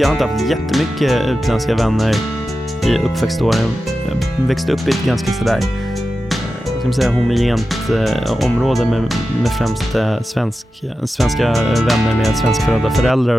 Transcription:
0.00 0.55 D2 medium
0.00 0.12 A2 medium
0.00 1.42 D3 medium
0.00 0.73 A3 medium
0.00 0.38 E4 soft
0.00 kick loud
0.00 shaker medium
0.04 1.08 A4 medium
0.38 2.46 F#4 medium
0.38 shaker medium
0.59 0.91 E2 medium
0.73 2.12 A3 medium
0.73 snare loud
0.73 shaker medium
1.08 1.74 C2 medium
1.08 2.83 A4 medium
1.08 shaker soft
1.43 2.82 D3 medium
1.43 kick medium
1.43 shaker medium
1.78 2.44 D2 medium
1.78 kick medium
1.78 shaker soft
1.99 snare soft
1.99 shaker soft
2.13 2.91 A3 medium
2.13 snare loud
2.13 shaker medium
2.47 2.80 D2 medium
2.47 2.91 F#4 soft
2.47 shaker medium
2.68 shaker soft
2.82 3.34 E2 medium
2.82 4.20 E3 medium
2.82 3.86 C5 medium
2.82 kick loud
2.82 shaker medium
3.17 5.35 E4 medium
3.17 shaker soft
3.38 3.70 B1 medium
3.52 4.91 G3 medium
3.52 snare loud
3.52 shaker medium
3.87 4.53 C2 medium
3.87 5.35 C5 medium
3.87 shaker soft
4.21 5.26 E3 medium
4.21 kick medium
4.21 shaker medium
4.57 5.23 E2 medium
4.57 shaker soft
4.78 snare soft
4.78 shaker soft
4.91 5.26 G3 medium
4.91 snare loud
4.91 shaker medium
5.26 6.17 G1 medium
5.26 5.60 G3 medium
5.26 shaker medium
5.47 shaker soft
5.61 7.00 G3 medium
5.61 6.65 B4 medium
5.61 kick loud
5.61 shaker medium
5.96 8.14 G4 medium
5.96 shaker soft
6.17 6.50 A1 medium
6.31 7.71 A3 medium
6.31 snare loud
6.31 shaker medium
6.66 7.32 B1 medium
6.66 8.14 B4 medium
6.66 shaker soft
7.01 8.14 G3 medium
7.01 kick medium
7.01 shaker medium
7.36 8.02 G1 medium
7.36 kick medium
7.36 shaker soft
7.57 snare soft
7.57 shaker soft
7.71 9.10 A3 medium
7.71 snare loud
7.71 shaker medium
8.06 8.38 A1 medium
8.06 8.40 A2 medium
8.06 shaker medium
8.26 shaker soft
8.41 8.98 A1 medium
8.41 9.89 A2 medium
8.41 9.45 A4 medium
8.41 kick loud
8.41 shaker medium
8.75 10.39 E4 medium
8.75 shaker soft
8.97 9.29 F#1 medium
9.11 10.39 A3 medium
9.11 snare loud
9.11 shaker medium
9.45 9.78 G1 medium
9.45 10.39 A4 medium
9.45 kick medium
9.45 shaker medium
9.66 shaker soft
9.81 kick medium
9.81 snare medium
11.20 12.21 D2 medium
11.20 11.89 D3 medium
11.20 kick loud
11.20 shaker medium
11.55 12.23 A3 medium
11.55 shaker medium
11.75 13.10 E4 medium
11.75 shaker medium
11.89 12.59 D3 medium
11.89 snare loud
11.89 shaker medium
12.11 13.10 F#4 medium
12.24 12.57 A1 medium
12.24 12.93 A3 medium
12.24 kick loud
12.24 shaker medium
12.46 13.10 A4 medium
12.59 13.10 D2 loud
12.59 13.10 D3 medium
12.59 kick medium
12.59 shaker medium
12.95 13.10 A3 medium
12.95 kick loud
12.95 shaker medium

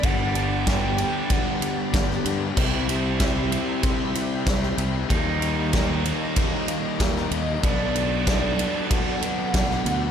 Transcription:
0.00 1.03 G1 loud
0.00 0.67 G2 medium
0.00 7.60 G4 medium
0.00 0.68 F#5 loud
0.00 2.53 A5 medium
0.00 2.53 B5 medium
0.00 2.54 D6 medium
0.00 kick loud
0.00 ride loud
0.05 0.66 D3 medium
0.05 0.37 G3 medium
0.05 0.36 B3 loud
0.05 0.35 D4 loud
0.35 0.67 G3 medium
0.35 0.68 B3 medium
0.35 0.68 D4 medium
0.35 ride medium
0.67 1.30 D3 medium
0.67 1.01 G3 medium
0.67 0.99 B3 medium
0.67 0.98 D4 medium
0.67 1.33 G5 loud
0.67 kick loud
0.67 snare loud
0.67 ride loud
0.98 1.31 G3 medium
0.98 1.31 B3 medium
0.98 1.32 D4 medium
0.98 ride medium
1.30 1.94 G2 medium
1.30 1.92 D3 loud
1.30 1.63 G3 medium
1.30 1.61 B3 loud
1.30 1.60 D4 loud
1.30 2.26 F#5 loud
1.30 kick loud
1.30 ride loud
1.61 1.94 G3 medium
1.61 1.93 B3 medium
1.61 1.94 D4 medium
1.61 ride medium
1.93 2.19 G1 medium
1.93 2.55 D3 medium
1.93 2.26 G3 medium
1.93 2.24 B3 medium
1.93 2.24 D4 medium
1.93 kick loud
1.93 snare loud
1.93 ride loud
2.11 snare soft
2.25 2.50 G2 medium
2.25 2.57 G3 medium
2.25 2.55 B3 medium
2.25 2.55 D4 medium
2.25 ride medium
2.56 3.57 C2 loud
2.56 3.18 C3 loud
2.56 2.89 G3 loud
2.56 2.88 C4 loud
2.56 2.86 E4 loud
2.56 5.08 E5 medium
2.56 5.07 B5 medium
2.56 5.08 C6 loud
2.56 kick loud
2.56 crash loud
2.88 3.19 G3 medium
2.88 3.19 C4 medium
2.88 3.20 E4 medium
2.88 ride medium
3.19 3.81 C3 medium
3.19 3.52 G3 medium
3.19 3.51 C4 medium
3.19 3.49 E4 medium
3.19 kick loud
3.19 snare loud
3.19 ride loud
3.50 3.81 G3 medium
3.50 3.82 C4 medium
3.50 3.82 E4 medium
3.50 ride medium
3.82 4.44 C3 loud
3.82 4.15 G3 loud
3.82 4.15 C4 medium
3.82 4.14 E4 loud
3.82 kick loud
3.82 ride loud
4.15 4.45 G3 medium
4.15 4.46 C4 medium
4.15 4.46 E4 medium
4.15 ride medium
4.46 4.72 C2 loud
4.46 5.08 C3 medium
4.46 4.78 G3 medium
4.46 4.77 C4 medium
4.46 4.76 E4 medium
4.46 kick loud
4.46 snare loud
4.46 ride loud
4.63 snare soft
4.77 5.03 C2 loud
4.77 5.08 G3 medium
4.77 5.08 C4 medium
4.77 5.08 E4 medium
4.77 ride medium
5.08 6.10 D#2 loud
5.08 5.71 D#3 medium
5.08 5.41 G3 loud
5.08 5.40 A#3 loud
5.08 5.39 D#4 loud
5.08 7.61 D#5 medium
5.08 7.61 A#5 medium
5.08 10.11 D6 medium
5.08 kick loud
5.08 ride loud
5.40 5.72 G3 medium
5.40 5.72 A#3 medium
5.40 5.73 D#4 medium
5.40 ride medium
5.73 6.34 D#3 medium
5.73 6.05 G3 medium
5.73 6.04 A#3 medium
5.73 6.03 D#4 loud
5.73 kick loud
5.73 snare loud
5.73 ride loud
6.04 6.35 G3 medium
6.04 6.36 A#3 medium
6.04 6.36 D#4 medium
6.04 ride medium
6.35 6.97 D#3 medium
6.35 6.68 G3 medium
6.35 6.68 A#3 loud
6.35 6.67 D#4 loud
6.35 kick loud
6.35 ride loud
6.68 6.99 G3 medium
6.68 6.99 A#3 medium
6.68 7.00 D#4 medium
6.68 ride medium
6.99 7.25 D#2 medium
6.99 7.61 D#3 medium
6.99 7.32 G3 medium
6.99 7.31 A#3 medium
6.99 7.30 D#4 medium
6.99 kick loud
6.99 snare loud
6.99 ride loud
7.16 snare soft
7.31 7.57 D#2 loud
7.31 7.62 G3 medium
7.31 7.62 A#3 medium
7.31 7.61 D#4 medium
7.31 7.64 D#5 medium
7.31 ride medium
7.63 8.63 B1 loud
7.63 8.25 B2 loud
7.63 7.96 F#3 loud
7.63 7.95 B3 loud
7.63 7.94 D4 loud
7.63 10.11 A4 medium
7.63 8.91 D5 loud
7.63 10.11 A5 medium
7.63 10.11 B5 medium
7.63 kick loud
7.63 ride loud
7.95 8.27 F#3 medium
7.95 8.27 B3 medium
7.95 8.28 D4 medium
7.95 ride medium
8.26 8.89 B2 medium
8.26 8.59 F#3 medium
8.26 8.59 B3 medium
8.26 8.57 D4 medium
8.26 kick loud
8.26 snare loud
8.26 ride loud
8.58 8.89 F#3 medium
8.58 8.91 B3 medium
8.58 8.91 D4 medium
8.58 ride medium
8.89 9.52 B2 medium
8.89 9.23 F#3 loud
8.89 9.23 B3 medium
8.89 9.21 D4 loud
8.89 10.11 F#5 loud
8.89 kick loud
8.89 ride loud
9.22 9.53 F#3 medium
9.22 9.55 B3 medium
9.22 9.54 D4 medium
9.22 ride medium
9.54 9.79 B1 medium
9.54 10.11 B2 medium
9.54 9.86 F#3 medium
9.54 9.86 B3 medium
9.54 9.85 D4 loud
9.54 kick loud
9.54 snare loud
9.54 ride loud
9.71 snare soft
9.86 10.11 D2 loud
9.86 10.11 F#3 medium
9.86 10.11 B3 medium
9.86 10.11 D4 medium
9.86 ride medium

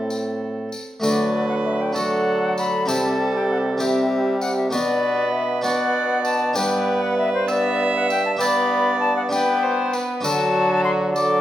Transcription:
0.00 0.69 A2 soft
0.00 0.69 A2 medium
0.00 0.73 C4 medium
0.00 0.97 C4 soft
0.00 0.98 E4 soft
0.00 0.80 A4 medium
0.00 0.99 A4 soft
0.00 0.11 E5 medium
0.10 tambourine soft
0.72 tambourine soft
1.00 2.85 D3 medium
1.00 1.92 F#3 medium
1.00 1.91 A3 medium
1.00 1.92 F#4 medium
1.00 1.47 D5 loud
1.00 tambourine medium
1.04 1.96 B4 loud
1.49 1.55 F#5 loud
1.64 1.82 E5 loud
1.81 1.95 G5 loud
1.93 2.91 F#3 medium
1.93 2.84 A3 medium
1.93 2.85 F#4 medium
1.93 2.88 A4 medium
1.93 2.57 F#5 loud
1.93 tambourine medium
2.58 2.89 B5 loud
2.58 tambourine medium
2.85 4.75 C3 medium
2.85 4.69 C3 medium
2.85 3.80 G3 medium
2.85 3.76 C4 medium
2.85 3.77 E4 medium
2.85 3.77 G4 medium
2.85 3.82 A4 loud
2.85 3.38 A5 loud
2.85 tambourine medium
3.37 3.50 G5 medium
3.51 3.58 F#5 loud
3.78 4.73 G3 medium
3.78 4.69 C4 medium
3.78 4.69 E4 medium
3.78 4.70 G4 medium
3.78 4.73 G4 medium
3.78 4.40 E5 loud
3.78 tambourine medium
4.41 4.56 F#5 loud
4.41 tambourine medium
4.56 4.71 E5 loud
4.70 6.57 B2 medium
4.70 6.53 B2 medium
4.70 5.64 B3 medium
4.70 5.60 D4 medium
4.70 5.61 F#4 medium
4.70 5.62 B4 medium
4.70 5.63 B4 loud
4.70 5.34 D5 loud
4.70 tambourine medium
5.32 5.62 E5 loud
5.61 6.54 B3 medium
5.61 6.52 D4 medium
5.61 6.52 F#4 medium
5.61 6.53 B4 medium
5.61 6.54 D5 loud
5.61 6.24 F#5 loud
5.61 tambourine medium
6.24 6.57 A5 loud
6.24 tambourine medium
6.53 9.96 G2 medium
6.53 9.93 G2 medium
6.53 7.31 B3 medium
6.53 8.35 D4 medium
6.53 8.35 G4 medium
6.53 8.36 B4 medium
6.53 7.49 B4 loud
6.53 7.03 G5 loud
6.53 tambourine medium
7.02 7.17 F#5 loud
7.17 7.33 E5 loud
7.34 7.49 C5 loud
7.48 8.11 B3 loud
7.48 7.94 D5 loud
7.48 8.42 E5 loud
7.48 tambourine medium
7.96 8.10 F#5 loud
8.10 8.25 G5 loud
8.10 tambourine medium
8.26 8.32 A5 loud
8.37 9.28 B3 loud
8.37 9.27 D4 medium
8.37 9.28 G4 medium
8.37 9.29 B4 medium
8.37 8.99 B5 loud
8.37 tambourine medium
8.41 9.32 D5 loud
9.00 9.16 A5 loud
9.17 9.23 F#5 loud
9.29 10.22 B3 loud
9.29 10.20 D4 medium
9.29 10.20 G4 medium
9.29 9.65 B4 loud
9.29 10.21 D5 medium
9.29 9.94 G5 loud
9.29 tambourine medium
9.63 9.95 C5 loud
9.93 10.26 B4 medium
9.93 tambourine soft
10.21 11.41 D3 medium
10.21 11.41 D3 loud
10.21 11.14 F#3 loud
10.21 11.41 D4 medium
10.21 11.41 F#4 medium
10.21 11.14 F#4 loud
10.21 11.41 A4 medium
10.21 10.81 A5 loud
10.21 tambourine medium
10.84 10.91 C6 loud
11.15 11.41 F#3 loud
11.15 11.41 A4 loud
11.15 11.41 D6 loud
11.15 tambourine medium

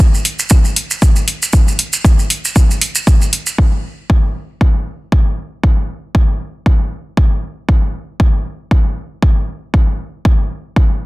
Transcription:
0.14 maracas soft
0.25 open hi-hat medium
0.39 maracas medium
0.49 kick loud
0.49 maracas medium
0.65 maracas soft
0.76 open hi-hat medium
0.91 maracas medium
1.02 kick loud
1.02 maracas medium
1.16 maracas soft
1.28 open hi-hat medium
1.42 maracas medium
1.53 kick loud
1.53 maracas medium
1.68 maracas soft
1.79 open hi-hat medium
1.93 maracas medium
2.05 kick loud
2.05 maracas medium
2.19 maracas soft
2.30 open hi-hat medium
2.45 maracas medium
2.56 kick loud
2.56 maracas medium
2.71 maracas soft
2.81 open hi-hat medium
2.95 maracas medium
3.07 kick loud
3.07 maracas medium
3.21 maracas soft
3.33 open hi-hat medium
3.46 maracas medium
3.58 kick loud
4.10 kick loud
4.61 kick loud
5.12 kick loud
5.63 kick loud
6.15 kick loud
6.66 kick loud
7.17 kick loud
7.69 kick loud
8.20 kick loud
8.71 kick loud
9.22 kick loud
9.74 kick loud
10.25 kick loud
10.76 kick loud

